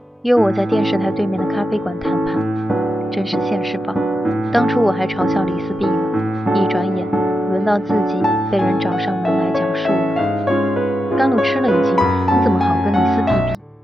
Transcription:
0.37 0.69 A2 soft
0.71 1.34 E3 soft
0.71 1.34 C#4 soft
0.71 1.34 A4 soft
1.38 2.00 E3 soft
1.38 2.00 C#4 soft
1.38 2.00 A4 soft
2.05 2.33 E3 soft
2.05 2.33 C#4 soft
2.05 2.33 A4 soft
2.36 2.67 A2 soft
2.70 3.29 F#3 soft
2.70 3.29 D4 soft
2.70 3.29 B4 soft
3.33 3.91 F#3 soft
3.33 3.91 D4 soft
3.33 3.91 B4 soft
3.95 4.23 F#3 soft
3.95 4.23 D4 soft
3.95 4.23 B4 soft
4.25 4.55 A2 medium
4.56 5.15 E3 soft
4.56 5.16 C#4 soft
4.56 5.16 A4 soft
5.20 5.78 E3 soft
5.20 5.79 C#4 soft
5.20 5.79 A4 soft
5.83 6.11 E3 soft
5.83 6.11 C#4 soft
5.83 6.11 A4 soft
6.13 6.45 A2 medium
6.46 7.09 F#3 soft
6.46 7.10 D4 soft
6.46 7.10 A4 soft
7.13 7.84 F#3 soft
7.13 7.84 D4 soft
7.13 7.84 A4 soft
7.89 8.23 F#3 soft
7.89 8.23 D4 soft
7.89 8.23 A4 soft
8.20 8.56 A2 soft
8.24 8.59 A5 medium
8.59 9.23 E3 soft
8.59 9.23 C#4 soft
8.59 9.23 A4 soft
8.59 8.93 G#5 medium
8.92 9.25 F#5 medium
9.25 9.84 E3 soft
9.25 9.84 C#4 soft
9.25 9.85 A4 soft
9.25 9.57 E5 medium
9.55 9.86 C#5 medium
9.85 10.15 E3 soft
9.85 10.16 C#4 soft
9.85 10.16 A4 soft
9.85 10.17 E5 medium
10.16 10.49 G#2 soft
10.16 10.48 F5 medium
10.47 11.07 G#3 soft
10.47 11.07 C#4 soft
10.47 11.07 F4 soft
10.47 10.79 C#5 medium
10.76 11.39 B4 medium
11.11 11.66 G#3 soft
11.11 11.67 C#4 soft
11.11 11.67 F4 soft
11.38 11.69 C#5 medium
11.68 11.98 G#3 soft
11.68 11.98 C#4 soft
11.68 11.98 F4 soft
11.68 11.99 B4 medium
11.98 12.31 F#2 medium
11.98 12.30 B5 medium
12.28 12.91 A3 soft
12.28 12.91 C#4 soft
12.28 12.92 F#4 soft
12.28 12.62 A5 medium
12.61 12.94 G#5 medium
12.94 13.25 A3 soft
12.94 13.25 C#4 soft
12.94 13.26 F#4 soft
12.94 13.28 F#5 medium
13.27 13.55 B1 medium
13.27 13.55 E5 medium

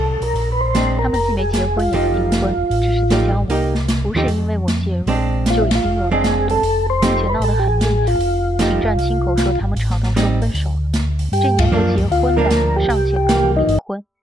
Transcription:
0.00 0.17 C2 medium
0.00 0.23 A4 medium
0.20 0.34 B1 medium
0.20 0.50 A#4 medium
0.20 open hi-hat soft
0.34 1.09 A#1 medium
0.34 open hi-hat soft
0.52 0.61 B4 medium
0.61 0.97 C5 medium
0.75 0.98 G#3 medium
0.75 0.98 C4 medium
0.75 0.98 D4 medium
0.75 snare medium
0.75 closed hi-hat soft
0.99 1.36 A#4 loud
1.13 1.88 F1 medium
1.13 open hi-hat soft
1.39 1.51 G#4 medium
1.52 1.79 G#4 medium
1.52 snare medium
1.52 closed hi-hat soft
1.77 3.31 F4 medium
1.77 open hi-hat soft
1.92 2.53 F1 medium
1.92 2.53 F3 soft
1.92 2.53 A3 medium
1.92 2.53 D#4 medium
1.92 2.53 G4 medium
1.92 open hi-hat soft
2.32 snare medium
2.32 closed hi-hat soft
2.56 2.63 F1 soft
2.70 3.45 A1 medium
2.70 open hi-hat soft
3.10 3.34 F3 soft
3.10 3.34 A3 soft
3.10 3.34 D#4 soft
3.10 3.34 G4 soft
3.10 snare medium
3.10 closed hi-hat soft
3.48 4.09 C2 medium
3.48 3.73 A#3 medium
3.48 3.73 D#4 medium
3.48 3.73 G4 medium
3.48 open hi-hat soft
3.75 snare soft
3.88 snare medium
3.88 closed hi-hat soft
4.15 4.27 D#2 medium
4.15 4.27 F3 medium
4.15 4.28 A3 medium
4.15 4.28 D#4 medium
4.15 4.28 G4 medium
4.27 5.02 F2 medium
4.27 open hi-hat soft
4.68 snare medium
4.68 closed hi-hat soft
5.06 5.80 A#1 medium
5.06 5.67 G#3 medium
5.06 5.67 C4 medium
5.06 5.67 D4 medium
5.06 open hi-hat soft
5.46 snare medium
5.46 closed hi-hat medium
5.50 5.63 F4 medium
5.62 5.71 E4 medium
5.71 snare medium
5.71 ride medium
5.75 6.10 F4 medium
5.84 6.59 F1 medium
6.12 6.61 G#3 medium
6.12 6.61 C4 medium
6.12 6.61 D4 medium
6.12 6.48 G#4 medium
6.24 snare medium
6.24 closed hi-hat soft
6.50 6.86 A4 loud
6.50 open hi-hat soft
6.62 7.37 F1 medium
6.62 open hi-hat soft
6.90 7.29 C5 loud
7.02 7.25 F3 medium
7.02 7.25 A3 medium
7.02 7.26 D#4 medium
7.02 7.26 G4 medium
7.02 snare medium
7.02 closed hi-hat medium
7.29 7.42 B4 medium
7.40 8.15 A1 medium
7.40 open hi-hat soft
7.44 7.59 A4 medium
7.59 7.68 G4 medium
7.67 8.07 G#4 medium
7.81 snare medium
7.81 closed hi-hat soft
8.07 9.60 F4 medium
8.07 open hi-hat soft
8.19 8.80 F1 medium
8.19 open hi-hat soft
8.59 8.82 F3 medium
8.59 8.82 A3 medium
8.59 8.83 D#4 medium
8.59 8.83 G4 medium
8.59 snare medium
8.59 closed hi-hat soft
8.83 8.96 F#1 medium
8.96 9.58 C2 medium
8.96 open hi-hat soft
9.38 snare medium
9.38 closed hi-hat soft
9.61 9.74 G#1 medium
9.75 10.50 A1 medium
9.75 open hi-hat soft
9.90 snare soft
10.03 snare soft
10.16 10.39 G3 medium
10.16 10.39 C4 medium
10.16 10.39 D#4 medium
10.16 snare medium
10.16 closed hi-hat soft
10.42 open hi-hat soft
10.54 11.29 D2 medium
10.54 open hi-hat soft
10.94 snare medium
10.94 closed hi-hat soft
11.19 open hi-hat soft
11.32 11.69 G2 medium
11.32 11.59 G4 medium
11.32 open hi-hat soft
11.59 11.95 F4 medium
11.59 kick medium
11.59 ride medium
11.71 12.08 F#2 medium
11.71 11.95 F3 medium
11.71 11.95 A#3 medium
11.71 11.96 D4 medium
11.98 kick soft
11.98 open hi-hat soft
12.10 12.85 D2 medium
12.10 12.38 F4 medium
12.10 open hi-hat soft
12.37 12.87 F3 medium
12.37 12.87 A#3 medium
12.37 12.88 D4 medium
12.37 12.77 A#4 loud
12.51 snare medium
12.51 closed hi-hat soft
12.76 13.15 G4 loud
12.88 13.63 C2 medium
12.88 open hi-hat soft
13.16 13.52 G4 medium
13.29 13.79 E3 soft
13.29 13.79 A#3 medium
13.29 snare medium
13.29 closed hi-hat soft
13.57 13.79 D#4 medium
13.67 13.79 G1 medium
13.67 open hi-hat soft

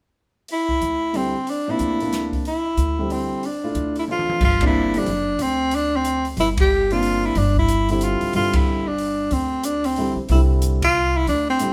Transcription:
0.48 1.18 E4 medium
0.48 open hi-hat soft
0.69 kick soft
0.81 1.33 D2 medium
0.81 closed hi-hat soft
1.13 1.32 D3 medium
1.13 1.32 G3 soft
1.13 1.32 C4 soft
1.13 1.52 C4 medium
1.13 1.32 E4 medium
1.13 open hi-hat soft
1.47 1.72 D4 medium
1.47 open hi-hat soft
1.68 1.98 C3 medium
1.68 1.98 F3 medium
1.68 1.98 A#3 medium
1.68 1.98 D4 medium
1.68 2.34 E4 medium
1.79 2.31 D2 medium
1.79 closed hi-hat soft
2.00 2.43 C3 medium
2.00 2.43 F3 soft
2.00 2.43 A#3 soft
2.00 2.43 D4 medium
2.00 open hi-hat soft
2.13 snare soft
2.13 closed hi-hat soft
2.32 kick soft
2.32 open hi-hat soft
2.45 3.13 E4 medium
2.45 open hi-hat soft
2.77 3.29 D2 medium
2.77 closed hi-hat soft
2.98 3.41 D3 medium
2.98 3.41 G3 medium
2.98 3.41 C4 medium
2.98 3.41 E4 medium
3.10 3.47 C4 medium
3.10 open hi-hat soft
3.43 3.98 D4 medium
3.43 open hi-hat soft
3.64 4.06 A3 medium
3.64 4.06 D4 medium
3.64 4.06 E4 medium
3.64 4.06 F4 medium
3.75 4.27 D2 medium
3.75 closed hi-hat soft
3.96 4.04 E4 medium
3.96 open hi-hat soft
4.08 4.41 F3 medium
4.08 4.41 A3 soft
4.08 4.41 D4 soft
4.08 4.41 F4 medium
4.08 4.40 F4 medium
4.08 high tom soft
4.19 high tom soft
4.30 high tom medium
4.40 5.02 G1 medium
4.40 4.62 F4 medium
4.40 kick medium
4.40 crash medium
4.61 4.92 C3 medium
4.61 4.92 F3 medium
4.61 4.92 A#3 medium
4.61 4.93 D4 medium
4.61 kick medium
4.61 ride medium
4.66 4.99 E4 medium
4.94 5.05 D3 medium
4.94 5.05 G3 medium
4.94 5.05 C4 medium
4.94 5.43 D4 medium
4.94 5.06 E4 medium
4.94 open hi-hat soft
5.06 5.37 F#1 medium
5.06 open hi-hat soft
5.39 6.33 D2 medium
5.39 5.76 C4 medium
5.39 open hi-hat soft
5.71 5.97 D4 medium
5.71 open hi-hat soft
5.96 6.27 C4 medium
6.05 closed hi-hat soft
6.25 open hi-hat soft
6.37 7.31 G1 medium
6.37 6.49 E4 medium
6.37 open hi-hat soft
6.57 6.94 G4 medium
6.57 kick medium
6.57 ride medium
6.90 7.33 C3 medium
6.90 7.33 F3 medium
6.90 7.33 A#3 medium
6.90 7.33 D4 medium
6.90 7.27 F4 medium
6.90 open hi-hat soft
7.03 open hi-hat soft
7.26 7.39 E4 medium
7.35 8.17 G1 medium
7.35 7.57 D4 medium
7.35 open hi-hat soft
7.56 7.88 E4 medium
7.56 kick medium
7.68 closed hi-hat medium
7.89 8.31 D3 medium
7.89 8.31 G3 medium
7.89 8.31 C4 medium
7.89 8.31 E4 medium
7.89 8.05 E4 medium
7.89 open hi-hat soft
8.01 8.35 F4 medium
8.01 closed hi-hat soft
8.21 muted upright bass stroke soft
8.21 open hi-hat soft
8.33 9.28 G1 medium
8.33 8.83 D3 medium
8.33 8.83 G3 soft
8.33 8.83 C4 soft
8.33 8.83 E4 medium
8.33 8.57 F4 medium
8.33 open hi-hat soft
8.53 8.89 E4 medium
8.53 kick medium
8.53 ride medium
8.88 9.34 D4 medium
8.98 open hi-hat soft
9.31 10.13 D2 medium
9.31 9.67 C4 medium
9.31 open hi-hat soft
9.63 9.87 D4 medium
9.63 closed hi-hat medium
9.84 10.18 C4 medium
9.84 open hi-hat soft
9.96 10.16 D3 medium
9.96 10.16 G3 soft
9.96 10.16 C4 soft
9.96 10.16 E4 medium
9.96 open hi-hat soft
10.16 muted upright bass stroke soft
10.29 11.23 C2 medium
10.29 10.79 D3 medium
10.29 10.79 G3 medium
10.29 10.79 C4 medium
10.29 10.79 E4 medium
10.29 10.40 E4 medium
10.29 open hi-hat soft
10.62 closed hi-hat soft
10.82 11.18 F4 loud
10.82 kick medium
10.82 ride medium
11.17 11.28 E4 medium
11.27 11.72 D2 medium
11.27 11.47 D4 medium
11.27 open hi-hat soft
11.49 11.72 C4 medium
11.59 11.72 D3 medium
11.59 11.72 G3 medium
11.59 11.72 C4 medium
11.59 11.72 E4 medium
11.59 closed hi-hat medium

